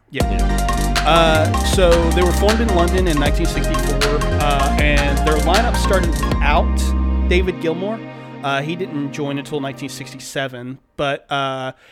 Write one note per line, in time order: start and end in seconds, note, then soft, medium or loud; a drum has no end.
0.19 0.38 G1 loud
0.19 1.52 D3 medium
0.19 0.46 G3 medium
0.19 1.52 G3 medium
0.19 0.37 G3 loud
0.19 3.04 A#3 medium
0.19 0.47 D4 medium
0.19 1.52 F4 medium
0.19 0.47 F4 medium
0.19 0.37 G4 medium
0.19 0.48 A#4 loud
0.19 0.37 D5 medium
0.19 0.37 F5 medium
0.19 0.53 F5 loud
0.19 0.37 A#5 loud
0.19 0.37 A#6 loud
0.19 kick loud
0.19 closed hi-hat medium
0.30 0.34 A#3 loud
0.39 0.47 G1 medium
0.39 0.47 G3 medium
0.39 0.47 G4 medium
0.39 0.47 D5 medium
0.39 0.47 F5 medium
0.39 0.47 G5 medium
0.39 0.47 G6 medium
0.39 closed hi-hat medium
0.49 0.67 G1 loud
0.49 0.55 G3 medium
0.49 0.66 G3 medium
0.49 0.55 D4 medium
0.49 0.56 F4 medium
0.49 0.66 G4 medium
0.49 0.56 A#4 medium
0.49 0.66 D5 medium
0.49 0.66 F5 medium
0.49 0.55 F5 medium
0.49 0.66 A#5 loud
0.49 0.66 A#6 loud
0.58 0.91 F5 medium
0.58 closed hi-hat medium
0.68 0.76 G1 loud
0.68 0.75 G3 medium
0.68 0.72 A#3 medium
0.68 0.75 G4 medium
0.68 0.75 D5 medium
0.68 0.75 F5 medium
0.68 0.75 A#5 loud
0.68 0.75 A#6 loud
0.68 closed hi-hat medium
0.68 high woodblock medium
0.73 0.84 G3 medium
0.73 closed hi-hat medium
0.77 0.95 G1 loud
0.77 0.90 G3 loud
0.77 0.84 D4 medium
0.77 0.84 F4 medium
0.77 0.90 G4 medium
0.77 0.85 A#4 medium
0.77 0.90 D5 medium
0.77 0.90 F5 medium
0.77 0.90 A#5 loud
0.77 0.90 A#6 loud
0.77 closed hi-hat medium
0.81 closed hi-hat medium
0.84 0.92 A#3 loud
0.84 closed hi-hat medium
0.96 1.14 G1 medium
0.96 1.05 G3 medium
0.96 1.05 G4 medium
0.96 1.05 D5 medium
0.96 1.05 F5 medium
0.96 1.13 F5 medium
0.96 1.05 G5 loud
0.96 1.05 G6 loud
0.96 clap loud
0.96 closed hi-hat medium
1.06 1.23 G3 medium
1.06 1.23 D4 medium
1.06 1.24 F4 medium
1.06 1.24 A#4 loud
1.06 1.13 F5 medium
1.16 1.24 G1 loud
1.16 1.24 G3 medium
1.16 1.24 G4 medium
1.16 1.24 D5 medium
1.16 1.24 F5 medium
1.16 1.32 F5 medium
1.16 1.24 A#5 loud
1.16 1.24 A#6 loud
1.16 closed hi-hat medium
1.16 high woodblock medium
1.25 1.33 G1 loud
1.25 1.31 G3 medium
1.25 1.33 G3 medium
1.25 1.30 A#3 medium
1.25 1.32 D4 medium
1.25 1.32 F4 medium
1.25 1.33 G4 medium
1.25 1.32 A#4 medium
1.25 1.33 D5 medium
1.25 1.33 F5 medium
1.25 1.33 A#5 loud
1.25 1.33 A#6 loud
1.35 1.52 G2 loud
1.35 1.52 G3 medium
1.35 1.52 G4 medium
1.35 1.52 D5 medium
1.35 1.51 F5 medium
1.35 1.52 F5 medium
1.35 1.52 C6 loud
1.35 1.52 C7 medium
1.35 closed hi-hat medium
1.44 1.50 G3 medium
1.44 1.49 A#3 loud
1.44 1.51 D4 medium
1.44 1.51 F4 medium
1.44 1.51 A#4 medium
1.44 closed hi-hat medium
1.54 1.62 C2 medium
1.54 3.05 C3 medium
1.54 4.56 D#3 medium
1.54 1.63 C4 loud
1.54 3.05 D4 medium
1.54 1.63 G4 medium
1.54 1.63 D5 medium
1.54 1.63 D#5 medium
1.54 1.87 G5 loud
1.54 1.63 A#5 loud
1.54 1.63 A#6 loud
1.54 closed hi-hat medium
1.54 open hi-hat medium
1.54 high woodblock medium
1.60 1.71 C2 loud
1.60 1.71 C4 medium
1.60 1.71 G4 medium
1.60 1.70 C5 medium
1.60 1.71 D5 medium
1.60 1.71 D#5 medium
1.60 1.71 A#5 loud
1.60 1.71 A#6 loud
1.60 closed hi-hat medium
1.72 1.90 C2 loud
1.72 1.99 C3 medium
1.72 2.00 A#3 medium
1.72 2.00 D#4 medium
1.72 1.90 G4 medium
1.72 1.90 D5 medium
1.72 2.00 D5 loud
1.72 1.90 A#6 loud
1.72 kick loud
1.72 closed hi-hat medium
1.83 1.87 A#3 medium
1.92 2.00 C2 medium
1.92 2.00 C4 medium
1.92 2.00 G4 medium
1.92 2.00 D5 medium
1.92 2.00 D#5 medium
1.92 2.00 G5 loud
1.92 2.08 A#5 medium
1.92 2.00 G6 medium
1.92 clap medium
1.92 closed hi-hat medium
2.01 2.19 C2 loud
2.01 2.08 C3 medium
2.01 2.08 A#3 medium
2.01 2.06 A#3 loud
2.01 2.19 C4 medium
2.01 2.08 D#4 medium
2.01 2.19 G4 medium
2.01 2.19 D5 medium
2.01 2.09 D5 medium
2.01 2.19 D#5 medium
2.01 2.19 A#5 loud
2.01 2.19 A#6 loud
2.11 2.36 G5 medium
2.11 closed hi-hat medium
2.21 2.29 C2 loud
2.21 2.28 C4 medium
2.21 2.28 G4 medium
2.21 2.27 C5 medium
2.21 2.28 D5 medium
2.21 2.28 D#5 medium
2.21 2.28 A#5 loud
2.21 2.28 A#6 loud
2.21 closed hi-hat medium
2.21 high woodblock medium
2.26 2.37 C3 medium
2.26 2.37 A#3 medium
2.26 closed hi-hat medium
2.30 2.48 C2 loud
2.30 2.43 C4 medium
2.30 2.37 D#4 medium
2.30 2.43 G4 medium
2.30 2.43 D5 medium
2.30 2.37 D5 loud
2.30 2.43 D#5 medium
2.30 2.43 A#5 loud
2.30 2.43 A#6 loud
2.30 closed hi-hat soft
2.34 closed hi-hat medium
2.37 2.44 A#3 medium
2.37 2.64 G5 loud
2.37 closed hi-hat medium
2.49 2.67 C2 loud
2.49 2.58 C4 medium
2.49 2.58 G4 medium
2.49 2.58 D5 medium
2.49 2.58 D#5 medium
2.49 2.58 G5 medium
2.49 2.58 G6 loud
2.49 clap loud
2.49 closed hi-hat medium
2.58 2.76 C3 loud
2.58 2.76 A#3 medium
2.58 2.63 A#3 loud
2.58 2.76 D#4 medium
2.58 2.77 D5 loud
2.68 2.77 C2 loud
2.68 2.77 C4 medium
2.68 2.77 G4 medium
2.68 2.77 D5 medium
2.68 2.77 D#5 medium
2.68 3.19 F5 medium
2.68 2.77 A#5 loud
2.68 2.77 A#6 loud
2.68 closed hi-hat medium
2.78 2.86 C2 loud
2.78 2.84 C3 medium
2.78 2.84 A#3 medium
2.78 2.86 C4 medium
2.78 2.85 D#4 medium
2.78 2.86 G4 medium
2.78 2.84 C5 medium
2.78 2.86 D5 medium
2.78 2.85 D5 medium
2.78 2.86 D#5 medium
2.78 2.86 A#5 loud
2.78 2.86 A#6 loud
2.78 high woodblock medium
2.88 3.05 C2 loud
2.88 3.05 C4 medium
2.88 3.05 G4 medium
2.88 3.05 D5 medium
2.88 3.05 D#5 medium
2.88 3.05 C6 loud
2.88 3.05 C7 loud
2.88 closed hi-hat medium
2.97 3.03 C3 medium
2.97 3.03 A#3 medium
2.97 3.02 A#3 medium
2.97 3.04 D#4 medium
2.97 3.04 D5 medium
2.97 kick medium
2.97 closed hi-hat medium
3.07 3.15 F1 loud
3.07 3.15 F3 loud
3.07 4.58 G3 medium
3.07 6.28 G#3 medium
3.07 4.58 F4 medium
3.07 3.15 F4 medium
3.07 3.15 G#4 medium
3.07 3.15 D#5 medium
3.07 3.15 G5 loud
3.07 3.15 G6 loud
3.07 closed hi-hat medium
3.07 open hi-hat medium
3.13 3.24 F1 loud
3.13 3.24 F3 medium
3.13 3.21 C4 loud
3.13 3.24 F4 medium
3.13 3.24 G#4 medium
3.13 3.24 D#5 medium
3.13 3.24 A#5 loud
3.13 3.24 A#6 loud
3.13 closed hi-hat medium
3.13 high woodblock medium
3.25 3.43 F1 loud
3.25 3.52 F3 medium
3.25 3.43 F3 loud
3.25 3.53 D#4 medium
3.25 3.43 F4 medium
3.25 3.53 G4 medium
3.25 3.43 G#4 medium
3.25 3.53 G#4 loud
3.25 3.58 D#5 loud
3.25 3.43 D#5 medium
3.25 3.43 G5 loud
3.25 3.43 G6 loud
3.25 kick loud
3.25 closed hi-hat medium
3.36 3.42 D#5 medium
3.45 3.53 F1 medium
3.45 3.53 F3 medium
3.45 3.53 F4 medium
3.45 3.53 G#4 medium
3.45 3.53 D#5 medium
3.45 3.53 F5 medium
3.45 3.53 F6 medium
3.45 closed hi-hat medium
3.54 3.72 F1 loud
3.54 3.60 F3 medium
3.54 3.72 F3 medium
3.54 3.59 C4 medium
3.54 3.61 D#4 medium
3.54 3.72 F4 medium
3.54 3.61 G4 medium
3.54 3.72 G#4 medium
3.54 3.61 G#4 medium
3.54 3.72 D#5 medium
3.54 3.72 G5 loud
3.54 3.72 G6 loud
3.64 3.97 D#5 loud
3.64 closed hi-hat medium
3.74 3.81 F1 loud
3.74 3.81 F3 medium
3.74 3.78 C4 loud
3.74 3.81 F4 medium
3.74 3.81 G#4 medium
3.74 3.81 D#5 medium
3.74 3.81 G5 loud
3.74 3.81 G6 loud
3.74 closed hi-hat medium
3.74 high woodblock medium
3.79 3.89 F3 medium
3.79 3.90 D#4 medium
3.79 closed hi-hat medium
3.83 4.00 F1 medium
3.83 3.96 F3 medium
3.83 3.96 F4 medium
3.83 3.90 G4 medium
3.83 3.96 G#4 medium
3.83 3.90 G#4 loud
3.83 3.96 D#5 medium
3.83 3.96 A#5 loud
3.83 3.96 A#6 loud
3.83 closed hi-hat soft
3.87 closed hi-hat medium
3.90 3.99 D#5 medium
3.90 closed hi-hat medium
4.02 4.20 F1 medium
4.02 4.10 F3 medium
4.02 4.10 F4 medium
4.02 4.10 G#4 medium
4.02 4.10 D#5 medium
4.02 4.19 D#5 medium
4.02 4.10 F5 medium
4.02 4.10 F6 loud
4.02 clap loud
4.02 closed hi-hat medium
4.11 4.29 F3 loud
4.11 4.16 C4 medium
4.11 4.29 D#4 medium
4.11 4.29 G4 medium
4.11 4.30 G#4 loud
4.21 4.30 F1 loud
4.21 4.30 F3 medium
4.21 4.30 F4 medium
4.21 4.30 G#4 medium
4.21 4.38 D#5 medium
4.21 4.30 D#5 medium
4.21 4.30 G5 loud
4.21 4.30 G6 loud
4.21 closed hi-hat medium
4.21 high woodblock medium
4.31 4.39 F2 loud
4.31 4.37 F3 medium
4.31 4.38 F3 medium
4.31 4.35 C4 loud
4.31 4.37 D#4 medium
4.31 4.38 F4 medium
4.31 4.38 G4 medium
4.31 4.38 G#4 medium
4.31 4.38 D#5 medium
4.31 4.38 G5 loud
4.31 4.38 G6 loud
4.40 4.58 F1 medium
4.40 4.57 F3 medium
4.40 4.57 F4 medium
4.40 4.57 G#4 medium
4.40 4.57 D#5 medium
4.40 4.57 G#5 loud
4.40 4.57 G#6 loud
4.40 closed hi-hat medium
4.50 4.56 F3 medium
4.50 4.56 D#4 medium
4.50 4.57 G4 medium
4.50 4.57 G#4 medium
4.50 4.56 D#5 medium
4.50 closed hi-hat medium
4.59 4.68 A#1 loud
4.59 6.30 C3 medium
4.59 4.68 A#3 loud
4.59 6.30 A#3 medium
4.59 6.30 D4 medium
4.59 4.68 F4 medium
4.59 4.68 C5 medium
4.59 4.68 D5 medium
4.59 4.92 F5 loud
4.59 4.68 G#5 loud
4.59 4.68 G#6 loud
4.59 closed hi-hat medium
4.59 open hi-hat medium
4.59 high woodblock medium
4.66 4.77 A#1 loud
4.66 4.76 A#3 medium
4.66 4.74 A#3 medium
4.66 4.76 F4 medium
4.66 4.76 C5 medium
4.66 4.76 D5 medium
4.66 4.76 C6 loud
4.66 4.77 C7 loud
4.66 closed hi-hat medium
4.78 4.96 A#1 loud
4.78 5.05 A#2 medium
4.78 5.05 G#3 medium
4.78 4.96 A#3 medium
4.78 5.06 D4 medium
4.78 4.96 F4 medium
4.78 4.96 C5 medium
4.78 5.06 C5 loud
4.78 4.96 D5 medium
4.78 4.96 G#5 loud
4.78 4.96 G#6 loud
4.78 kick loud
4.78 closed hi-hat medium
4.89 4.93 A#3 loud
4.98 5.06 A#1 medium
4.98 5.05 A#3 medium
4.98 5.05 F4 medium
4.98 5.05 C5 medium
4.98 5.05 D5 medium
4.98 5.06 G5 medium
4.98 5.14 G#5 medium
4.98 5.05 G6 medium
4.98 clap medium
4.98 closed hi-hat medium
5.07 5.25 A#1 loud
5.07 5.13 A#2 medium
5.07 5.14 G#3 medium
5.07 5.25 A#3 medium
5.07 5.14 D4 medium
5.07 5.25 F4 medium
5.07 5.25 C5 medium
5.07 5.14 C5 medium
5.07 5.25 D5 medium
5.07 5.25 G#5 loud
5.07 5.25 G#6 medium
5.17 5.41 F5 loud
5.17 closed hi-hat medium
5.27 5.34 A#1 loud
5.27 5.34 A#3 loud
5.27 5.31 A#3 medium
5.27 5.34 F4 medium
5.27 5.34 C5 medium
5.27 5.34 D5 medium
5.27 5.34 G#5 loud
5.27 5.34 G#6 loud
5.27 closed hi-hat soft
5.27 high woodblock medium
5.32 5.42 A#2 medium
5.32 closed hi-hat medium
5.36 5.53 A#1 loud
5.36 5.43 G#3 medium
5.36 5.49 A#3 medium
5.36 5.43 D4 medium
5.36 5.49 F4 medium
5.36 5.49 C5 medium
5.36 5.43 C5 loud
5.36 5.49 D5 medium
5.36 5.49 C6 loud
5.36 5.49 C7 loud
5.36 closed hi-hat soft
5.39 closed hi-hat medium
5.43 5.50 A#3 loud
5.43 5.70 G5 loud
5.43 closed hi-hat medium
5.55 5.72 A#1 loud
5.55 5.63 A#3 medium
5.55 5.63 F4 medium
5.55 5.63 C5 medium
5.55 5.63 D5 medium
5.55 5.63 G5 medium
5.55 5.63 G6 loud
5.55 clap loud
5.55 closed hi-hat medium
5.64 5.82 A#2 loud
5.64 5.82 G#3 medium
5.64 5.82 D4 medium
5.64 5.71 C5 medium
5.64 5.83 C5 loud
5.74 5.92 A#1 loud
5.74 5.91 A#3 loud
5.74 5.91 F4 medium
5.74 5.91 C5 medium
5.74 5.91 D5 medium
5.74 5.91 G5 loud
5.74 6.24 A#5 loud
5.74 5.91 G6 loud
5.74 closed hi-hat medium
5.84 6.01 A#2 medium
5.84 6.01 G#3 medium
5.84 5.87 C4 medium
5.84 6.01 D4 medium
5.84 6.02 C5 loud
5.84 high woodblock medium
5.93 6.01 A#1 loud
5.93 6.02 A#3 medium
5.93 6.02 F4 medium
5.93 6.02 C5 medium
5.93 6.02 D5 medium
5.93 6.02 C6 loud
5.93 6.02 C7 medium
5.93 closed hi-hat medium
6.02 6.11 A#1 loud
6.02 6.29 A#2 loud
6.02 6.29 G#3 medium
6.02 6.10 A#3 loud
6.02 6.07 C4 loud
6.02 6.30 D4 medium
6.02 6.10 F4 medium
6.02 6.10 C5 medium
6.02 6.30 C5 loud
6.02 6.10 A#5 loud
6.02 6.10 A#6 loud
6.02 kick medium
6.02 closed hi-hat medium
6.12 6.21 A#1 medium
6.12 6.20 A#3 loud
6.12 6.20 F4 medium
6.12 6.20 C5 medium
6.12 6.20 D5 medium
6.12 6.20 A#5 loud
6.12 6.20 A#6 loud
6.12 closed hi-hat medium
6.12 open hi-hat medium
6.19 6.30 A#1 loud
6.19 6.30 A#3 medium
6.19 6.30 F4 medium
6.19 6.27 F4 medium
6.19 6.30 C5 medium
6.19 6.30 D5 medium
6.19 6.30 G#5 loud
6.19 6.30 G#6 loud
6.19 closed hi-hat medium
6.19 high woodblock medium
6.29 7.42 C2 loud
6.29 10.19 C3 medium
6.29 10.21 A#3 medium
6.29 10.13 A#3 medium
6.29 6.49 A#3 loud
6.29 10.13 C4 medium
6.29 10.13 D#4 medium
6.29 10.23 D#4 medium
6.29 10.13 G4 medium
6.29 10.13 D#5 medium
6.29 10.13 A#5 medium
6.29 10.22 C6 medium
6.29 10.22 A#6 loud
6.29 kick loud
6.35 10.25 D6 medium